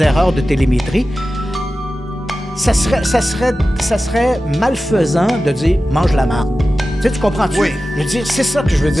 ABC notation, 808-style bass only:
X:1
M:4/4
L:1/16
Q:1/4=80
K:Glyd
V:1 name="808-style bass" clef=bass
G,,,3 G,,,8- G,,,3 B,,,2- | B,,,3 B,,,8- B,,,3 B,,,2 | G,,,3 G,,,8- G,,,3 B,,,2 |]